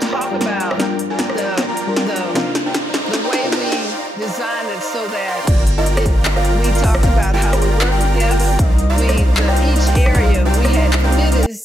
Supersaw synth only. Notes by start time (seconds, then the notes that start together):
Already playing: D5 A#5
0.12 F4 A#4 D5 G5 A#5
0.41 F4 A#4 D5 G5 A#5
0.60 F4 A#4 D5 G5 A#5
0.80 F4 A#4 D5 G5 A#5
1.10 F4 A#4 D5 G5 A#5
1.38 F4 A#4 D5 G5 A#5
1.68 F4 A#4 D5 G5 A#5
1.96 F4 A#4 D5 G5 A#5
2.16 F4 A#4 D5 G5 A#5
2.35 D#4 C5 D5 F5 A#5
2.66 D#4 C5 D5 F5 A#5
2.94 D#4 C5 D5 F5 A#5
3.24 D#4 C5 D5 F5 A#5
3.52 D#4 C5 D5 F5 A#5
3.72 D#4 C5 D5 F5 G5
3.91 D#4 C5 D5 F5 A#5
4.22 D#4 C5 D5 F5 A#5
4.50 D#4 C5 D5 F5 A#5
4.80 D#4 C5 D5 F5 A#5
5.08 D#4 C5 D5 F5 A#5
5.28 F4 A#4 D5 G5 C6
5.47 F4 A#4 G5
5.78 F4 A#4 D5 G5 A#5
6.06 F4 A#4 D5 G5 A#5
6.36 F4 A#4 D5 G5 A#5
6.64 F4 A#4 D5 G5 A#5
6.84 F4 A#4 D5 G5 A#5
7.03 F4 A#4 D5 G5 A#5
7.33 F4 A#4 D5 G5 A#5
7.62 F4 A#4 D5 G5 A#5
7.92 F4 A#4 D5 G5 A#5
8.20 F4 A#4 D5 G5 A#5
8.39 F4 A#4 D5 G5 A#5
8.59 D#4 C5 D5 F5 A#5
8.90 D#4 C5 D5 F5 A#5
9.18 D#4 C5 D5 F5 A#5
9.48 D#4 C5 D5 F5 A#5
9.76 D#4 C5 D5 F5 A#5
9.95 D#4 C5 D5 F5 G5
10.15 D#4 C5 D5 F5 A#5
10.45 D#4 C5 D5 F5 A#5
10.73 D#4 C5 D5 F5 A#5
11.04 D#4 C5 D5 F5 A#5
11.32 D#4 C5 D5 F5 A#5